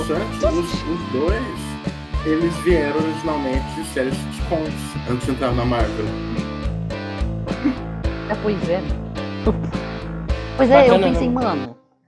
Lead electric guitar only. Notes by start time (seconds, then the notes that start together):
Already playing: D5
0.17 C5
0.31 D5
0.46 C5
2.14 D5
2.41 C5
2.55 D5
2.70 A4